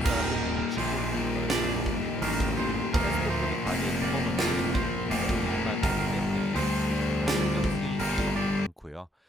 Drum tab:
CC |x---------------|----------------|----------------|
HH |----o---o---o---|o---o---o---o---|o---o---o---o---|
SD |--------o-------|--------oo------|--------o-------|
BD |o---------o--o--|o---------o--o--|o---------o--o--|